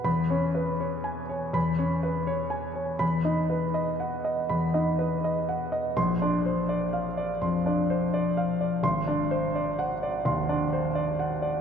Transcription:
<<
  \new Staff \with { instrumentName = "Grand piano" } { \time 4/4 \key b \major \tempo 4 = 83 << { b''8 r4. b''8 r4. | b''8 r2. r8 | bis''8 r2. r8 | bis''8 r2. r8 | } \\ { \tuplet 3/2 { r8 cis''8 b'8 cis''8 gis''8 cis''8 r8 cis''8 b'8 cis''8 gis''8 cis''8 } | \tuplet 3/2 { r8 dis''8 b'8 dis''8 fis''8 dis''8 b''8 dis''8 b'8 dis''8 fis''8 dis''8 } | \tuplet 3/2 { r8 d''8 bis'8 d''8 eis''8 d''8 bis''8 d''8 bis'8 d''8 eis''8 d''8 } | \tuplet 3/2 { r8 d''8 bis'8 d''8 fis''8 d''8 bis''8 d''8 bis'8 d''8 fis''8 d''8 } | } >> }
  \new Staff \with { instrumentName = "Grand piano" } { \clef bass \time 4/4 \key b \major \tuplet 3/2 { e,8 cis'4 } r4 \tuplet 3/2 { e,8 cis'4 } r4 | \tuplet 3/2 { e,8 dis'4 } r4 \tuplet 3/2 { e,8 dis'4 } r4 | \tuplet 3/2 { ais,,8 d'4 } r4 \tuplet 3/2 { eis,8 d'4 } r4 | \tuplet 3/2 { gis,,8 d'4 } r4 \tuplet 3/2 { dis,8 d'4 } r4 | }
>>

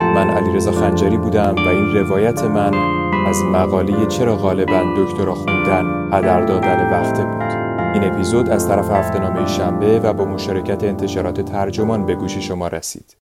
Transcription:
\new Staff \with { instrumentName = "Church bells" } { \time 4/4 \key g \mixolydian \tempo 4 = 77 << { a''2 d'''4. c'''8 | b''2 b''4 d'''4 | e''8 g''4 f''8 f''4. e''8 | d''2.~ d''8 r8 | } \\ { f4 <f' d''>4 d'4 <f' d''>4 | g4 <f' d''>4 d'4 <f' d''>4 | a4 <e' c''>4 f4 <a' c''>4 | g4 <g' b'>4 d'4 <g' b'>4 | } >> }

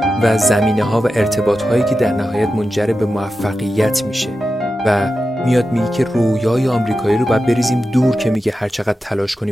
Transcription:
\new Staff \with { instrumentName = "Grand piano" } { \time 3/4 \key c \minor \tempo 4 = 153 << { g''8 f''8 ees''8 g''8 b''4 | ees''8 c''8 d''8 ees''8 f''8. aes''16 | g''2~ g''8 r8 | c''4. ees''8 f''8 g''8 |
f''8 ees''8 f''4 c''4 | d''4. f''8 g''8 aes''8 | g''8 f''8 g''4 ees''8 d''8 | } \\ { g,4 <b g'>4 <d b g'>4 | aes,4 <c' c''>4 <f, aes c' c''>4 | g,4 <ees' c''>4 <g, g d' b'>4 | c4 <g ees' g'>4 <g ees' g'>4 |
c4 <f f' aes'>4 <f f' aes'>4 | b,4 <g f' g'>4 <g f' g'>4 | c4 <g ees' g'>4 <g ees' g'>4 | } >> }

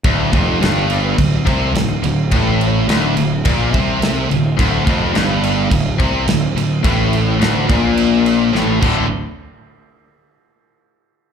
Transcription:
<<
  \new Staff \with { instrumentName = "Distorted electric guitar" } { \clef bass \time 4/4 \key d \minor \tempo 4 = 106 d,8 f,8 g,4 d,8 c8 d,8 d,8 | a,4 d,8 d,8 bes,8 c4 d,8 | d,8 f,8 g,4 d,8 c8 d,8 d,8 | a,4 d,8 bes,4. a,8 <d, a, d>8 |
r1 | }
  \new Staff \with { instrumentName = "Distorted electric guitar" } { \clef bass \time 4/4 \key d \minor d,8 f,8 g,4 d,8 c8 d,8 d,8 | a,4 d,8 d,8 bes,8 c4 d,8 | d,8 f,8 g,4 d,8 c8 d,8 d,8 | a,4 d,8 bes,4. a,8 <d, a, d>8 |
r1 | }
  \new Staff \with { instrumentName = "Picked electric bass" } { \clef bass \time 4/4 \key d \minor d,,8 f,,8 g,,4 d,,8 c,8 d,,8 d,,8 | a,,4 d,,8 d,,8 bes,,8 c,4 d,,8 | d,,8 f,,8 g,,4 d,,8 c,8 d,,8 d,,8 | a,,4 d,,8 bes,,4. a,,8 d,,8 |
r1 | }
  \new DrumStaff \with { instrumentName = "Drums" } \drummode { \time 4/4 <cymc bd>8 <cymc bd>8 <cymc sn>8 cymc8 <cymc bd>8 <cymc bd>8 <cymc sn>8 cymc8 | <cymc bd>8 cymc8 <cymc sn>8 cymc8 <cymc bd>8 <cymc bd>8 <cymc sn>8 cymc8 | <cymc bd>8 <cymc bd>8 <cymc sn>8 cymc8 <cymc bd>8 <cymc bd>8 <cymc sn>8 cymc8 | <cymc bd>8 cymc8 <cymc sn>8 <cymc bd>8 cymc8 cymc8 sn8 <cymc bd>8 |
r4 r4 r4 r4 | }
>>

